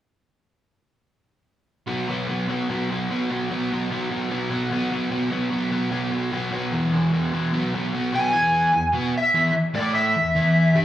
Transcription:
1.87 overdriven electric guitar B2 F#3 B3
2.08 overdriven electric guitar B2 F#3 B3
2.28 overdriven electric guitar B2 F#3 B3
2.48 overdriven electric guitar B2 F#3 B3
2.69 overdriven electric guitar B2 F#3 B3
2.90 overdriven electric guitar B2 F#3 B3
3.11 overdriven electric guitar B2 F#3 B3
3.30 overdriven electric guitar B2 F#3 B3
3.51 overdriven electric guitar B2 F#3 B3
3.72 overdriven electric guitar B2 F#3 B3
3.91 overdriven electric guitar B2 F#3 B3
4.10 overdriven electric guitar B2 F#3 B3
4.31 overdriven electric guitar B2 F#3 B3
4.50 overdriven electric guitar B2 F#3 B3
4.71 overdriven electric guitar B2 F#3 B3
4.90 overdriven electric guitar B2 F#3 B3
5.10 overdriven electric guitar B2 F#3 B3
5.31 overdriven electric guitar B2 F#3 B3
5.51 overdriven electric guitar B2 F#3 B3
5.71 overdriven electric guitar B2 F#3 B3
5.91 overdriven electric guitar B2 F#3 B3
6.12 overdriven electric guitar B2 F#3 B3
6.32 overdriven electric guitar B2 F#3 B3
6.52 overdriven electric guitar B2 F#3 B3
6.72 overdriven electric guitar E2 B2 E3
6.93 overdriven electric guitar E2 B2 E3
7.13 overdriven electric guitar E2 B2 E3
7.33 overdriven electric guitar E2 B2 E3
7.53 overdriven electric guitar B2 F#3 B3
7.74 overdriven electric guitar B2 F#3 B3
7.94 overdriven electric guitar B2 F#3 B3
8.13 overdriven electric guitar B2 F#3 B3, lead electric guitar G#5
8.33 overdriven electric guitar E2 E3
8.74 overdriven electric guitar E2
8.93 overdriven electric guitar B2 B3
9.14 lead electric guitar E5, muted overdriven electric guitar stroke
9.34 overdriven electric guitar E2 E3
9.54 muted overdriven electric guitar stroke
9.74 overdriven electric guitar A2 A3, lead electric guitar D5
9.95 lead electric guitar E5
10.15 overdriven electric guitar E2
10.35 overdriven electric guitar E2 E3
10.75 overdriven electric guitar G2 G3

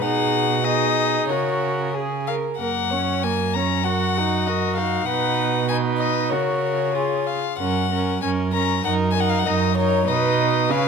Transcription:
0.01 cello B2, viola D#4, violin G#4 F#5
0.64 viola D#4, violin G#4 D#5
1.29 cello C#3, viola F#4, violin A#4 C#5
1.94 violin G#4, viola G#4
2.27 viola A#4, violin F5
2.58 cello F#2, viola A#3, violin A#4 F#5
2.91 viola C#4, violin C#5
3.23 viola A#3, violin A#4 G#5
3.53 viola C#4, violin C#5 A#5
3.84 viola F#4, violin A#4 F#5
4.17 viola D#4, violin F#4
4.47 viola F#4, violin A#4 D#5
4.76 viola D#4, violin F#4 F5
5.06 cello B2, viola D#4, violin B4 F#5
5.68 viola D#4, violin B4 G#5
5.98 violin D#5
6.30 cello C#3, viola F#4, violin A#4 C#5
6.94 viola F4, violin G#4
7.27 violin F5
7.59 cello F#2, viola C#4, violin A#4 F#5
7.92 viola C#4, violin A#4
8.22 cello F#2, viola C#4, violin A#4 G#5
8.53 viola C#4, violin A#4 A#5
8.84 cello F#2, viola D#4, violin A#4 F#5
9.11 violin A#4 G#5
9.15 viola D#4
9.20 violin F#5
9.29 violin F5
9.39 violin F#5
9.45 cello F#2, viola D#4, violin A#4 D#5
9.76 viola D#4, violin A#4 C#5
10.06 cello B2, viola D#4, violin B4 D#5
10.69 cello C#3, viola C#4, violin B4 F5

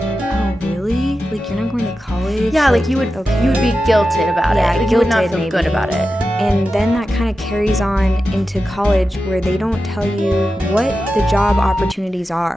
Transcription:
Already playing: upright bass A1, steel-string acoustic guitar G3, bansuri E5
0.01 steel-string acoustic guitar E3 G3 C#4 E4 A4
0.18 steel-string acoustic guitar C#4 E4 A4, bansuri G5
0.31 upright bass B1, steel-string acoustic guitar E3 G3 C#4 E4 A4
0.61 upright bass C#2, steel-string acoustic guitar E3 G3 C#4 E4 A4
0.89 upright bass D2, steel-string acoustic guitar D3 F#3 A3 C#4 F#4
1.20 steel-string acoustic guitar D3 F#3 A3 C#4 F#4
1.36 steel-string acoustic guitar A3 C#4 F#4
1.48 upright bass A1, steel-string acoustic guitar D3 F#3 A3 C#4 F#4
1.79 steel-string acoustic guitar D3 F#3 A3 C#4 F#4
2.08 upright bass B1, steel-string acoustic guitar B2 F#3 A3 D4 F#4
2.37 steel-string acoustic guitar B2 F#3 A3 D4 F#4
2.54 steel-string acoustic guitar A3 D4 F#4
2.66 upright bass E2, steel-string acoustic guitar E3 B3 D4 G#4
2.95 steel-string acoustic guitar E3 B3 D4 G#4
3.26 upright bass A1, steel-string acoustic guitar C#3 E3 G#3 A3 C#4 G#4, bansuri E5
3.54 steel-string acoustic guitar C#3 E3 A3 C#4 G#4, bansuri G#5
3.71 steel-string acoustic guitar A3 C#4 G#4, bansuri A5
3.85 upright bass E2, steel-string acoustic guitar C#3 E3 A3 C#4 G#4
4.14 steel-string acoustic guitar C#3 E3 A3 C#4 G#4
4.43 upright bass A1, steel-string acoustic guitar C#3 E3 A3 C#4 G#4
4.73 steel-string acoustic guitar C#3 E3 A3 C#4 G#4
4.91 steel-string acoustic guitar A3 C#4 G#4
5.02 upright bass E2, steel-string acoustic guitar C#3 E3 A3 C#4 G#4
5.32 steel-string acoustic guitar C#3 E3 A3 C#4 G#4
5.51 steel-string acoustic guitar E4, bansuri C#5
5.61 upright bass D2, steel-string acoustic guitar D3 F#3 A3 C#4 F#4, bansuri D5
5.91 upright bass F#2, steel-string acoustic guitar D3 F#3 A3 C#4 F#4 A4, bansuri E5
6.20 upright bass A2, steel-string acoustic guitar D3 F#3 A3 C#4 F#4 A4, bansuri F#5
6.49 upright bass G2, steel-string acoustic guitar D3 F#3 A3 C#4 F#4
6.66 steel-string acoustic guitar A#4, bansuri E5
6.79 upright bass F#2, steel-string acoustic guitar C#3 E3 A#3 C#4 F#4
6.96 muted upright bass stroke
7.08 upright bass B1, steel-string acoustic guitar C#3 E3 A#3 C#4 F#4
7.38 upright bass C#2, steel-string acoustic guitar C#3 E3 A#3 C#4 F#4
7.66 upright bass A#1, steel-string acoustic guitar C#3 E3 A#3 C#4 F#4
7.96 upright bass B1, steel-string acoustic guitar B2 F#3 A3 D4 F#4
8.25 upright bass G1, steel-string acoustic guitar B2 F#3 A3 D4 F#4
8.55 upright bass A1, steel-string acoustic guitar B2 F#3 A3 D4 F#4
8.73 muted upright bass stroke
8.84 upright bass B1, steel-string acoustic guitar B2 F#3 A3 D4 F#4
9.13 upright bass C#2, steel-string acoustic guitar C#3 G#3 B3 F4 G#4
9.42 upright bass D#2, steel-string acoustic guitar C#3 G#3 B3 F4 G#4
9.72 upright bass F2, steel-string acoustic guitar C#3 G#3 B3 F4 G#4
10.01 upright bass G#2, steel-string acoustic guitar C#3 G#3 B3 F4 G#4
10.18 steel-string acoustic guitar E4, bansuri C#5
10.31 upright bass F#2, steel-string acoustic guitar C#3 E3 A3 C#4 F#4
10.60 upright bass E2, steel-string acoustic guitar C#3 E3 A3 C#4 F#4, bansuri D5
10.77 steel-string acoustic guitar A4, bansuri E5
10.89 upright bass C#2, steel-string acoustic guitar C#3 E3 A3 C#4 F#4
11.06 steel-string acoustic guitar C#5, bansuri A5
11.19 upright bass A1, steel-string acoustic guitar C#3 E3 A3 C#4 F#4
11.37 steel-string acoustic guitar E5, bansuri A#5
11.48 upright bass C2, steel-string acoustic guitar C3 G3 A#3 E4 G4
11.77 upright bass A#1, steel-string acoustic guitar C3 G3 A#3 E4 G4

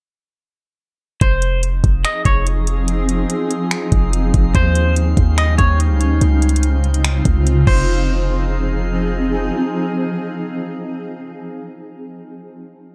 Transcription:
1.21 808-style bass F1, ambient pad F3 C4 D#4 G#4, synth texture D#4 G#4 F5, clean electric guitar C5, kick, closed hi-hat
1.42 closed hi-hat
1.63 closed hi-hat
1.84 808-style bass F1, kick, closed hi-hat
2.05 clean electric guitar D#5, finger snap, closed hi-hat
2.25 808-style bass F1, clean electric guitar C#5, kick, closed hi-hat
2.47 closed hi-hat
2.67 closed hi-hat
2.88 closed hi-hat
3.09 closed hi-hat
3.30 closed hi-hat
3.51 closed hi-hat
3.71 finger snap, closed hi-hat
3.92 808-style bass F1, kick, closed hi-hat
4.13 closed hi-hat
4.34 808-style bass F1, kick, closed hi-hat
4.55 808-style bass D#2, ambient pad G3 C#4, synth texture C#4 G4 C5, clean electric guitar C5, kick, closed hi-hat
4.75 closed hi-hat
4.96 closed hi-hat
5.17 808-style bass D#2, kick, closed hi-hat
5.38 clean electric guitar D#5, finger snap, closed hi-hat
5.58 808-style bass D#2, clean electric guitar C#5, kick, closed hi-hat
5.80 closed hi-hat
5.90 808-style bass C#2
6.01 closed hi-hat
6.06 808-style bass D#2
6.21 808-style bass C#2, synth texture D#4, closed hi-hat
6.42 closed hi-hat
6.49 closed hi-hat
6.56 closed hi-hat
6.63 closed hi-hat
6.84 closed hi-hat
6.94 closed hi-hat
7.05 finger snap, closed hi-hat
7.25 808-style bass C#2, kick, closed hi-hat
7.47 closed hi-hat
7.67 808-style bass F1, ambient pad F3 C4 D#4 G#4, synth texture D#4 G#4 F5, clean electric guitar C5, kick, crash

